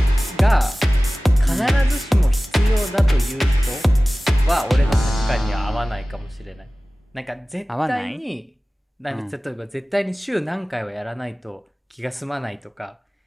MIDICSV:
0, 0, Header, 1, 3, 480
1, 0, Start_track
1, 0, Tempo, 431655
1, 1397, Time_signature, 4, 2, 24, 8
1, 12003, End_track
2, 0, Start_track
2, 0, Title_t, "Impact"
2, 0, Program_c, 0, 103
2, 5235, Note_on_c, 0, 60, 60
2, 9369, Note_off_c, 0, 60, 0
2, 12003, End_track
3, 0, Start_track
3, 0, Title_t, "Drums"
3, 78, Note_on_c, 9, 42, 51
3, 189, Note_off_c, 9, 42, 0
3, 198, Note_on_c, 9, 46, 96
3, 309, Note_off_c, 9, 46, 0
3, 318, Note_on_c, 9, 42, 48
3, 430, Note_off_c, 9, 42, 0
3, 436, Note_on_c, 9, 36, 103
3, 438, Note_on_c, 9, 42, 86
3, 547, Note_off_c, 9, 36, 0
3, 549, Note_off_c, 9, 42, 0
3, 558, Note_on_c, 9, 42, 51
3, 669, Note_off_c, 9, 42, 0
3, 678, Note_on_c, 9, 46, 89
3, 789, Note_off_c, 9, 46, 0
3, 798, Note_on_c, 9, 46, 54
3, 909, Note_off_c, 9, 46, 0
3, 916, Note_on_c, 9, 36, 108
3, 918, Note_on_c, 9, 39, 111
3, 918, Note_on_c, 9, 42, 88
3, 1027, Note_off_c, 9, 36, 0
3, 1029, Note_off_c, 9, 39, 0
3, 1029, Note_off_c, 9, 42, 0
3, 1038, Note_on_c, 9, 42, 48
3, 1149, Note_off_c, 9, 42, 0
3, 1158, Note_on_c, 9, 46, 92
3, 1269, Note_off_c, 9, 46, 0
3, 1278, Note_on_c, 9, 42, 51
3, 1389, Note_off_c, 9, 42, 0
3, 1395, Note_on_c, 9, 36, 108
3, 1398, Note_on_c, 9, 42, 92
3, 1506, Note_off_c, 9, 36, 0
3, 1509, Note_off_c, 9, 42, 0
3, 1517, Note_on_c, 9, 42, 51
3, 1628, Note_off_c, 9, 42, 0
3, 1637, Note_on_c, 9, 46, 90
3, 1748, Note_off_c, 9, 46, 0
3, 1757, Note_on_c, 9, 42, 50
3, 1869, Note_off_c, 9, 42, 0
3, 1875, Note_on_c, 9, 36, 109
3, 1876, Note_on_c, 9, 39, 107
3, 1876, Note_on_c, 9, 42, 90
3, 1986, Note_off_c, 9, 36, 0
3, 1987, Note_off_c, 9, 39, 0
3, 1987, Note_off_c, 9, 42, 0
3, 1996, Note_on_c, 9, 42, 51
3, 2107, Note_off_c, 9, 42, 0
3, 2116, Note_on_c, 9, 46, 97
3, 2228, Note_off_c, 9, 46, 0
3, 2236, Note_on_c, 9, 42, 53
3, 2348, Note_off_c, 9, 42, 0
3, 2355, Note_on_c, 9, 36, 103
3, 2357, Note_on_c, 9, 42, 87
3, 2466, Note_off_c, 9, 36, 0
3, 2468, Note_off_c, 9, 42, 0
3, 2477, Note_on_c, 9, 42, 51
3, 2588, Note_off_c, 9, 42, 0
3, 2597, Note_on_c, 9, 46, 93
3, 2708, Note_off_c, 9, 46, 0
3, 2716, Note_on_c, 9, 42, 50
3, 2827, Note_off_c, 9, 42, 0
3, 2835, Note_on_c, 9, 36, 106
3, 2836, Note_on_c, 9, 39, 113
3, 2836, Note_on_c, 9, 42, 90
3, 2946, Note_off_c, 9, 36, 0
3, 2947, Note_off_c, 9, 39, 0
3, 2947, Note_off_c, 9, 42, 0
3, 2956, Note_on_c, 9, 39, 32
3, 2956, Note_on_c, 9, 42, 50
3, 3067, Note_off_c, 9, 39, 0
3, 3067, Note_off_c, 9, 42, 0
3, 3076, Note_on_c, 9, 46, 91
3, 3187, Note_off_c, 9, 46, 0
3, 3195, Note_on_c, 9, 42, 51
3, 3307, Note_off_c, 9, 42, 0
3, 3315, Note_on_c, 9, 36, 110
3, 3316, Note_on_c, 9, 42, 88
3, 3426, Note_off_c, 9, 36, 0
3, 3427, Note_off_c, 9, 42, 0
3, 3436, Note_on_c, 9, 39, 34
3, 3436, Note_on_c, 9, 42, 53
3, 3547, Note_off_c, 9, 39, 0
3, 3547, Note_off_c, 9, 42, 0
3, 3555, Note_on_c, 9, 46, 96
3, 3666, Note_off_c, 9, 46, 0
3, 3675, Note_on_c, 9, 42, 51
3, 3786, Note_off_c, 9, 42, 0
3, 3795, Note_on_c, 9, 36, 110
3, 3796, Note_on_c, 9, 39, 108
3, 3796, Note_on_c, 9, 42, 89
3, 3906, Note_off_c, 9, 36, 0
3, 3907, Note_off_c, 9, 39, 0
3, 3907, Note_off_c, 9, 42, 0
3, 3916, Note_on_c, 9, 42, 53
3, 4027, Note_off_c, 9, 42, 0
3, 4036, Note_on_c, 9, 46, 98
3, 4147, Note_off_c, 9, 46, 0
3, 4156, Note_on_c, 9, 46, 55
3, 4267, Note_off_c, 9, 46, 0
3, 4275, Note_on_c, 9, 36, 109
3, 4276, Note_on_c, 9, 42, 85
3, 4387, Note_off_c, 9, 36, 0
3, 4387, Note_off_c, 9, 42, 0
3, 4396, Note_on_c, 9, 42, 51
3, 4507, Note_off_c, 9, 42, 0
3, 4516, Note_on_c, 9, 46, 92
3, 4627, Note_off_c, 9, 46, 0
3, 4636, Note_on_c, 9, 46, 52
3, 4747, Note_off_c, 9, 46, 0
3, 4755, Note_on_c, 9, 36, 108
3, 4755, Note_on_c, 9, 39, 109
3, 4866, Note_off_c, 9, 36, 0
3, 4866, Note_off_c, 9, 39, 0
3, 4876, Note_on_c, 9, 42, 51
3, 4987, Note_off_c, 9, 42, 0
3, 4996, Note_on_c, 9, 46, 91
3, 5107, Note_off_c, 9, 46, 0
3, 5117, Note_on_c, 9, 42, 49
3, 5228, Note_off_c, 9, 42, 0
3, 5235, Note_on_c, 9, 36, 103
3, 5236, Note_on_c, 9, 38, 79
3, 5346, Note_off_c, 9, 36, 0
3, 5347, Note_off_c, 9, 38, 0
3, 5475, Note_on_c, 9, 36, 104
3, 5476, Note_on_c, 9, 49, 75
3, 5586, Note_off_c, 9, 36, 0
3, 5587, Note_off_c, 9, 49, 0
3, 12003, End_track
0, 0, End_of_file